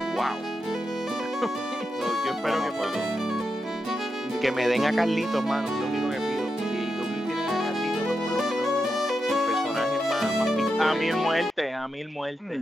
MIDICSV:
0, 0, Header, 1, 4, 480
1, 0, Start_track
1, 0, Tempo, 455581
1, 193, Time_signature, 2, 2, 24, 8
1, 12117, End_track
2, 0, Start_track
2, 0, Title_t, "Erhu"
2, 0, Program_c, 0, 110
2, 7665, Note_on_c, 0, 64, 64
2, 7861, Note_on_c, 0, 68, 60
2, 7877, Note_off_c, 0, 64, 0
2, 7883, Note_on_c, 0, 66, 75
2, 7898, Note_off_c, 0, 68, 0
2, 8002, Note_on_c, 0, 68, 68
2, 8018, Note_off_c, 0, 66, 0
2, 8136, Note_off_c, 0, 68, 0
2, 8147, Note_on_c, 0, 68, 70
2, 8369, Note_on_c, 0, 69, 81
2, 8385, Note_off_c, 0, 68, 0
2, 8491, Note_on_c, 0, 71, 67
2, 8507, Note_off_c, 0, 69, 0
2, 8610, Note_off_c, 0, 71, 0
2, 8616, Note_on_c, 0, 71, 84
2, 8844, Note_on_c, 0, 74, 96
2, 8860, Note_off_c, 0, 71, 0
2, 8971, Note_off_c, 0, 74, 0
2, 8977, Note_on_c, 0, 71, 80
2, 9118, Note_on_c, 0, 73, 94
2, 9134, Note_off_c, 0, 71, 0
2, 9331, Note_on_c, 0, 74, 83
2, 9346, Note_off_c, 0, 73, 0
2, 9576, Note_on_c, 0, 71, 67
2, 9592, Note_off_c, 0, 74, 0
2, 9685, Note_off_c, 0, 71, 0
2, 9694, Note_on_c, 0, 71, 76
2, 9798, Note_on_c, 0, 73, 90
2, 9813, Note_off_c, 0, 71, 0
2, 10047, Note_on_c, 0, 78, 85
2, 10063, Note_off_c, 0, 73, 0
2, 10162, Note_on_c, 0, 76, 77
2, 10178, Note_off_c, 0, 78, 0
2, 10285, Note_on_c, 0, 73, 97
2, 10301, Note_off_c, 0, 76, 0
2, 10534, Note_on_c, 0, 76, 69
2, 10550, Note_off_c, 0, 73, 0
2, 10637, Note_on_c, 0, 74, 77
2, 10653, Note_off_c, 0, 76, 0
2, 10742, Note_off_c, 0, 74, 0
2, 10749, Note_on_c, 0, 76, 83
2, 11011, Note_on_c, 0, 74, 79
2, 11027, Note_off_c, 0, 76, 0
2, 11128, Note_on_c, 0, 73, 67
2, 11144, Note_off_c, 0, 74, 0
2, 11235, Note_on_c, 0, 69, 79
2, 11251, Note_off_c, 0, 73, 0
2, 11486, Note_on_c, 0, 64, 75
2, 11502, Note_off_c, 0, 69, 0
2, 11703, Note_off_c, 0, 64, 0
2, 11710, Note_on_c, 0, 66, 84
2, 11838, Note_on_c, 0, 68, 69
2, 11853, Note_off_c, 0, 66, 0
2, 11970, Note_off_c, 0, 68, 0
2, 11975, Note_on_c, 0, 68, 77
2, 12117, Note_off_c, 0, 68, 0
2, 12117, End_track
3, 0, Start_track
3, 0, Title_t, "Fiddle"
3, 0, Program_c, 1, 110
3, 0, Note_on_c, 1, 64, 74
3, 174, Note_on_c, 1, 66, 72
3, 190, Note_off_c, 1, 64, 0
3, 306, Note_on_c, 1, 68, 66
3, 321, Note_off_c, 1, 66, 0
3, 430, Note_off_c, 1, 68, 0
3, 436, Note_on_c, 1, 68, 58
3, 643, Note_off_c, 1, 68, 0
3, 650, Note_on_c, 1, 69, 70
3, 780, Note_on_c, 1, 71, 72
3, 796, Note_off_c, 1, 69, 0
3, 892, Note_off_c, 1, 71, 0
3, 898, Note_on_c, 1, 71, 78
3, 1129, Note_on_c, 1, 74, 75
3, 1144, Note_off_c, 1, 71, 0
3, 1260, Note_on_c, 1, 71, 78
3, 1276, Note_off_c, 1, 74, 0
3, 1399, Note_on_c, 1, 73, 71
3, 1415, Note_off_c, 1, 71, 0
3, 1631, Note_on_c, 1, 74, 78
3, 1647, Note_off_c, 1, 73, 0
3, 1901, Note_on_c, 1, 71, 69
3, 1916, Note_off_c, 1, 74, 0
3, 2006, Note_off_c, 1, 71, 0
3, 2013, Note_on_c, 1, 71, 76
3, 2123, Note_on_c, 1, 73, 93
3, 2139, Note_off_c, 1, 71, 0
3, 2387, Note_on_c, 1, 78, 82
3, 2403, Note_off_c, 1, 73, 0
3, 2505, Note_on_c, 1, 76, 73
3, 2520, Note_off_c, 1, 78, 0
3, 2607, Note_off_c, 1, 76, 0
3, 2613, Note_on_c, 1, 73, 82
3, 2852, Note_off_c, 1, 73, 0
3, 2862, Note_on_c, 1, 76, 85
3, 2986, Note_on_c, 1, 74, 85
3, 3002, Note_off_c, 1, 76, 0
3, 3103, Note_on_c, 1, 76, 100
3, 3119, Note_off_c, 1, 74, 0
3, 3354, Note_off_c, 1, 76, 0
3, 3360, Note_on_c, 1, 74, 71
3, 3476, Note_on_c, 1, 73, 71
3, 3491, Note_off_c, 1, 74, 0
3, 3578, Note_on_c, 1, 69, 74
3, 3594, Note_off_c, 1, 73, 0
3, 3834, Note_off_c, 1, 69, 0
3, 3844, Note_on_c, 1, 64, 70
3, 4043, Note_off_c, 1, 64, 0
3, 4065, Note_on_c, 1, 66, 86
3, 4179, Note_off_c, 1, 66, 0
3, 4195, Note_on_c, 1, 68, 83
3, 4309, Note_off_c, 1, 68, 0
3, 4334, Note_on_c, 1, 68, 74
3, 4529, Note_off_c, 1, 68, 0
3, 4541, Note_on_c, 1, 69, 70
3, 4658, Note_off_c, 1, 69, 0
3, 4677, Note_on_c, 1, 71, 73
3, 4791, Note_off_c, 1, 71, 0
3, 4806, Note_on_c, 1, 71, 83
3, 5005, Note_off_c, 1, 71, 0
3, 5033, Note_on_c, 1, 73, 86
3, 5144, Note_off_c, 1, 73, 0
3, 5162, Note_on_c, 1, 69, 82
3, 5282, Note_on_c, 1, 71, 75
3, 5298, Note_off_c, 1, 69, 0
3, 5507, Note_on_c, 1, 73, 89
3, 5523, Note_off_c, 1, 71, 0
3, 5742, Note_off_c, 1, 73, 0
3, 5749, Note_on_c, 1, 64, 66
3, 5979, Note_on_c, 1, 66, 78
3, 5995, Note_off_c, 1, 64, 0
3, 6111, Note_on_c, 1, 68, 68
3, 6127, Note_off_c, 1, 66, 0
3, 6236, Note_off_c, 1, 68, 0
3, 6244, Note_on_c, 1, 68, 60
3, 6442, Note_off_c, 1, 68, 0
3, 6460, Note_on_c, 1, 69, 83
3, 6726, Note_on_c, 1, 71, 72
3, 6742, Note_off_c, 1, 69, 0
3, 6825, Note_on_c, 1, 69, 76
3, 6841, Note_off_c, 1, 71, 0
3, 6932, Note_off_c, 1, 69, 0
3, 6938, Note_on_c, 1, 68, 68
3, 7627, Note_off_c, 1, 68, 0
3, 7657, Note_on_c, 1, 64, 77
3, 7880, Note_on_c, 1, 66, 85
3, 7896, Note_off_c, 1, 64, 0
3, 8006, Note_on_c, 1, 68, 96
3, 8022, Note_off_c, 1, 66, 0
3, 8134, Note_off_c, 1, 68, 0
3, 8141, Note_on_c, 1, 68, 76
3, 8369, Note_on_c, 1, 69, 87
3, 8385, Note_off_c, 1, 68, 0
3, 8490, Note_off_c, 1, 69, 0
3, 8497, Note_on_c, 1, 71, 71
3, 8614, Note_off_c, 1, 71, 0
3, 8624, Note_on_c, 1, 71, 85
3, 8843, Note_on_c, 1, 74, 90
3, 8858, Note_off_c, 1, 71, 0
3, 8965, Note_on_c, 1, 71, 86
3, 8980, Note_off_c, 1, 74, 0
3, 9103, Note_on_c, 1, 73, 78
3, 9119, Note_off_c, 1, 71, 0
3, 9316, Note_on_c, 1, 74, 91
3, 9332, Note_off_c, 1, 73, 0
3, 9578, Note_on_c, 1, 71, 87
3, 9594, Note_off_c, 1, 74, 0
3, 9686, Note_off_c, 1, 71, 0
3, 9695, Note_on_c, 1, 71, 95
3, 9810, Note_on_c, 1, 73, 99
3, 9826, Note_off_c, 1, 71, 0
3, 10072, Note_on_c, 1, 78, 83
3, 10088, Note_off_c, 1, 73, 0
3, 10180, Note_on_c, 1, 76, 84
3, 10196, Note_off_c, 1, 78, 0
3, 10286, Note_on_c, 1, 73, 89
3, 10302, Note_off_c, 1, 76, 0
3, 10538, Note_off_c, 1, 73, 0
3, 10556, Note_on_c, 1, 76, 93
3, 10659, Note_on_c, 1, 74, 94
3, 10675, Note_off_c, 1, 76, 0
3, 10773, Note_on_c, 1, 76, 105
3, 10789, Note_off_c, 1, 74, 0
3, 11030, Note_on_c, 1, 74, 81
3, 11046, Note_off_c, 1, 76, 0
3, 11131, Note_off_c, 1, 74, 0
3, 11144, Note_on_c, 1, 73, 81
3, 11252, Note_on_c, 1, 69, 79
3, 11268, Note_off_c, 1, 73, 0
3, 11514, Note_on_c, 1, 64, 78
3, 11530, Note_off_c, 1, 69, 0
3, 11727, Note_on_c, 1, 66, 87
3, 11742, Note_off_c, 1, 64, 0
3, 11858, Note_on_c, 1, 68, 77
3, 11873, Note_off_c, 1, 66, 0
3, 11980, Note_off_c, 1, 68, 0
3, 11999, Note_on_c, 1, 68, 66
3, 12117, Note_off_c, 1, 68, 0
3, 12117, End_track
4, 0, Start_track
4, 0, Title_t, "Steel-string acoustic guitar"
4, 0, Program_c, 2, 25
4, 0, Note_on_c, 2, 52, 55
4, 0, Note_on_c, 2, 56, 53
4, 0, Note_on_c, 2, 59, 61
4, 0, Note_on_c, 2, 64, 67
4, 170, Note_off_c, 2, 52, 0
4, 180, Note_off_c, 2, 56, 0
4, 183, Note_on_c, 2, 52, 58
4, 188, Note_off_c, 2, 59, 0
4, 193, Note_off_c, 2, 64, 0
4, 193, Note_on_c, 2, 56, 60
4, 201, Note_on_c, 2, 59, 66
4, 206, Note_on_c, 2, 64, 71
4, 651, Note_off_c, 2, 52, 0
4, 663, Note_off_c, 2, 56, 0
4, 664, Note_on_c, 2, 52, 51
4, 673, Note_off_c, 2, 59, 0
4, 676, Note_on_c, 2, 56, 56
4, 682, Note_off_c, 2, 64, 0
4, 685, Note_on_c, 2, 59, 59
4, 695, Note_on_c, 2, 64, 60
4, 1140, Note_off_c, 2, 59, 0
4, 1149, Note_off_c, 2, 52, 0
4, 1153, Note_on_c, 2, 59, 67
4, 1156, Note_off_c, 2, 56, 0
4, 1160, Note_on_c, 2, 62, 60
4, 1168, Note_off_c, 2, 64, 0
4, 1169, Note_on_c, 2, 66, 64
4, 1175, Note_on_c, 2, 71, 62
4, 1619, Note_off_c, 2, 59, 0
4, 1631, Note_off_c, 2, 62, 0
4, 1632, Note_on_c, 2, 59, 54
4, 1641, Note_off_c, 2, 66, 0
4, 1643, Note_on_c, 2, 62, 58
4, 1649, Note_off_c, 2, 71, 0
4, 1654, Note_on_c, 2, 66, 48
4, 1660, Note_on_c, 2, 71, 66
4, 2116, Note_off_c, 2, 59, 0
4, 2120, Note_on_c, 2, 61, 64
4, 2125, Note_off_c, 2, 62, 0
4, 2130, Note_off_c, 2, 66, 0
4, 2132, Note_on_c, 2, 64, 61
4, 2133, Note_off_c, 2, 71, 0
4, 2139, Note_on_c, 2, 69, 65
4, 2146, Note_on_c, 2, 73, 69
4, 2586, Note_off_c, 2, 61, 0
4, 2599, Note_on_c, 2, 61, 54
4, 2601, Note_off_c, 2, 64, 0
4, 2611, Note_off_c, 2, 69, 0
4, 2613, Note_on_c, 2, 64, 62
4, 2617, Note_off_c, 2, 73, 0
4, 2623, Note_on_c, 2, 69, 60
4, 2632, Note_on_c, 2, 73, 67
4, 3085, Note_off_c, 2, 61, 0
4, 3085, Note_on_c, 2, 38, 70
4, 3089, Note_on_c, 2, 45, 63
4, 3092, Note_off_c, 2, 64, 0
4, 3093, Note_off_c, 2, 69, 0
4, 3094, Note_on_c, 2, 54, 70
4, 3098, Note_on_c, 2, 62, 65
4, 3101, Note_off_c, 2, 73, 0
4, 3104, Note_on_c, 2, 57, 70
4, 3106, Note_on_c, 2, 69, 62
4, 3555, Note_off_c, 2, 54, 0
4, 3567, Note_on_c, 2, 54, 54
4, 3568, Note_off_c, 2, 38, 0
4, 3570, Note_off_c, 2, 45, 0
4, 3570, Note_off_c, 2, 62, 0
4, 3578, Note_off_c, 2, 57, 0
4, 3579, Note_off_c, 2, 69, 0
4, 3583, Note_on_c, 2, 62, 53
4, 3590, Note_on_c, 2, 57, 54
4, 3598, Note_on_c, 2, 69, 56
4, 4048, Note_off_c, 2, 62, 0
4, 4049, Note_off_c, 2, 54, 0
4, 4054, Note_on_c, 2, 59, 61
4, 4061, Note_off_c, 2, 57, 0
4, 4061, Note_on_c, 2, 62, 68
4, 4066, Note_off_c, 2, 69, 0
4, 4069, Note_on_c, 2, 66, 60
4, 4075, Note_on_c, 2, 71, 71
4, 4512, Note_off_c, 2, 59, 0
4, 4522, Note_off_c, 2, 62, 0
4, 4525, Note_on_c, 2, 59, 59
4, 4533, Note_off_c, 2, 66, 0
4, 4535, Note_on_c, 2, 62, 62
4, 4544, Note_off_c, 2, 71, 0
4, 4546, Note_on_c, 2, 66, 62
4, 4558, Note_on_c, 2, 71, 62
4, 4774, Note_off_c, 2, 71, 0
4, 4787, Note_on_c, 2, 71, 35
4, 4788, Note_off_c, 2, 59, 0
4, 4793, Note_off_c, 2, 62, 0
4, 4793, Note_off_c, 2, 66, 0
4, 4806, Note_on_c, 2, 66, 34
4, 4819, Note_on_c, 2, 62, 30
4, 5003, Note_on_c, 2, 45, 73
4, 5010, Note_off_c, 2, 71, 0
4, 5012, Note_on_c, 2, 57, 62
4, 5013, Note_off_c, 2, 62, 0
4, 5018, Note_on_c, 2, 61, 56
4, 5020, Note_off_c, 2, 66, 0
4, 5024, Note_on_c, 2, 64, 73
4, 5029, Note_on_c, 2, 69, 70
4, 5473, Note_off_c, 2, 57, 0
4, 5486, Note_on_c, 2, 57, 59
4, 5488, Note_off_c, 2, 45, 0
4, 5488, Note_off_c, 2, 61, 0
4, 5498, Note_off_c, 2, 64, 0
4, 5501, Note_off_c, 2, 69, 0
4, 5501, Note_on_c, 2, 61, 62
4, 5510, Note_on_c, 2, 64, 65
4, 5519, Note_on_c, 2, 69, 59
4, 5963, Note_on_c, 2, 38, 72
4, 5968, Note_off_c, 2, 57, 0
4, 5970, Note_on_c, 2, 45, 69
4, 5972, Note_on_c, 2, 50, 74
4, 5975, Note_off_c, 2, 61, 0
4, 5977, Note_off_c, 2, 64, 0
4, 5979, Note_on_c, 2, 62, 86
4, 5981, Note_on_c, 2, 57, 78
4, 5985, Note_off_c, 2, 69, 0
4, 5990, Note_on_c, 2, 66, 82
4, 6430, Note_off_c, 2, 50, 0
4, 6441, Note_off_c, 2, 62, 0
4, 6443, Note_on_c, 2, 50, 70
4, 6446, Note_off_c, 2, 38, 0
4, 6450, Note_off_c, 2, 45, 0
4, 6450, Note_off_c, 2, 57, 0
4, 6454, Note_on_c, 2, 62, 61
4, 6460, Note_off_c, 2, 66, 0
4, 6463, Note_on_c, 2, 57, 64
4, 6474, Note_on_c, 2, 66, 70
4, 6687, Note_off_c, 2, 66, 0
4, 6700, Note_off_c, 2, 57, 0
4, 6700, Note_on_c, 2, 66, 39
4, 6705, Note_off_c, 2, 50, 0
4, 6710, Note_off_c, 2, 62, 0
4, 6712, Note_on_c, 2, 57, 36
4, 6722, Note_on_c, 2, 62, 35
4, 6733, Note_on_c, 2, 50, 34
4, 6922, Note_off_c, 2, 50, 0
4, 6924, Note_off_c, 2, 66, 0
4, 6926, Note_on_c, 2, 52, 62
4, 6930, Note_off_c, 2, 62, 0
4, 6931, Note_off_c, 2, 57, 0
4, 6934, Note_on_c, 2, 56, 75
4, 6937, Note_on_c, 2, 59, 84
4, 6949, Note_on_c, 2, 64, 64
4, 7390, Note_off_c, 2, 52, 0
4, 7403, Note_on_c, 2, 52, 59
4, 7405, Note_off_c, 2, 56, 0
4, 7417, Note_off_c, 2, 64, 0
4, 7417, Note_on_c, 2, 56, 68
4, 7421, Note_off_c, 2, 59, 0
4, 7425, Note_on_c, 2, 59, 53
4, 7436, Note_on_c, 2, 64, 65
4, 7644, Note_off_c, 2, 64, 0
4, 7657, Note_on_c, 2, 64, 44
4, 7663, Note_off_c, 2, 52, 0
4, 7663, Note_off_c, 2, 59, 0
4, 7670, Note_off_c, 2, 56, 0
4, 7675, Note_on_c, 2, 59, 33
4, 7690, Note_on_c, 2, 56, 38
4, 7879, Note_off_c, 2, 56, 0
4, 7880, Note_off_c, 2, 64, 0
4, 7881, Note_on_c, 2, 52, 62
4, 7890, Note_off_c, 2, 59, 0
4, 7891, Note_on_c, 2, 56, 78
4, 7900, Note_on_c, 2, 59, 78
4, 7905, Note_on_c, 2, 64, 72
4, 8348, Note_off_c, 2, 52, 0
4, 8361, Note_off_c, 2, 56, 0
4, 8361, Note_on_c, 2, 52, 65
4, 8370, Note_off_c, 2, 59, 0
4, 8372, Note_off_c, 2, 64, 0
4, 8374, Note_on_c, 2, 56, 69
4, 8383, Note_on_c, 2, 59, 75
4, 8395, Note_on_c, 2, 64, 67
4, 8822, Note_off_c, 2, 59, 0
4, 8830, Note_off_c, 2, 52, 0
4, 8835, Note_on_c, 2, 59, 71
4, 8841, Note_off_c, 2, 56, 0
4, 8845, Note_on_c, 2, 62, 68
4, 8851, Note_off_c, 2, 64, 0
4, 8852, Note_on_c, 2, 66, 81
4, 8855, Note_on_c, 2, 71, 75
4, 9298, Note_off_c, 2, 59, 0
4, 9308, Note_off_c, 2, 62, 0
4, 9311, Note_on_c, 2, 59, 65
4, 9317, Note_off_c, 2, 66, 0
4, 9321, Note_on_c, 2, 62, 67
4, 9325, Note_off_c, 2, 71, 0
4, 9330, Note_on_c, 2, 66, 62
4, 9343, Note_on_c, 2, 71, 68
4, 9780, Note_off_c, 2, 59, 0
4, 9784, Note_on_c, 2, 61, 72
4, 9790, Note_off_c, 2, 62, 0
4, 9794, Note_on_c, 2, 64, 83
4, 9800, Note_off_c, 2, 66, 0
4, 9803, Note_off_c, 2, 71, 0
4, 9804, Note_on_c, 2, 69, 76
4, 9807, Note_on_c, 2, 73, 83
4, 10256, Note_off_c, 2, 61, 0
4, 10266, Note_off_c, 2, 64, 0
4, 10268, Note_on_c, 2, 61, 56
4, 10278, Note_off_c, 2, 69, 0
4, 10279, Note_off_c, 2, 73, 0
4, 10279, Note_on_c, 2, 64, 57
4, 10291, Note_on_c, 2, 69, 59
4, 10301, Note_on_c, 2, 73, 74
4, 10743, Note_on_c, 2, 38, 65
4, 10750, Note_off_c, 2, 61, 0
4, 10751, Note_on_c, 2, 45, 68
4, 10755, Note_off_c, 2, 64, 0
4, 10755, Note_off_c, 2, 69, 0
4, 10755, Note_on_c, 2, 54, 66
4, 10763, Note_off_c, 2, 73, 0
4, 10763, Note_on_c, 2, 62, 70
4, 10765, Note_on_c, 2, 57, 82
4, 10767, Note_on_c, 2, 69, 75
4, 11215, Note_off_c, 2, 54, 0
4, 11225, Note_off_c, 2, 62, 0
4, 11227, Note_off_c, 2, 38, 0
4, 11228, Note_on_c, 2, 54, 59
4, 11231, Note_off_c, 2, 45, 0
4, 11234, Note_off_c, 2, 57, 0
4, 11238, Note_on_c, 2, 62, 56
4, 11239, Note_off_c, 2, 69, 0
4, 11247, Note_on_c, 2, 57, 67
4, 11257, Note_on_c, 2, 69, 69
4, 11702, Note_off_c, 2, 54, 0
4, 11703, Note_off_c, 2, 62, 0
4, 11706, Note_on_c, 2, 59, 73
4, 11715, Note_off_c, 2, 57, 0
4, 11716, Note_on_c, 2, 62, 81
4, 11719, Note_on_c, 2, 66, 69
4, 11723, Note_off_c, 2, 69, 0
4, 11727, Note_on_c, 2, 71, 74
4, 12117, Note_off_c, 2, 59, 0
4, 12117, Note_off_c, 2, 62, 0
4, 12117, Note_off_c, 2, 66, 0
4, 12117, Note_off_c, 2, 71, 0
4, 12117, End_track
0, 0, End_of_file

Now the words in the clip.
¡Wow! yo espero que que me den a Carlitos, mano, es lo único que pido. Si AEW tienen a Carlitos, pues por lo menos el personaje es más, más A mil muertes, a mil muertes.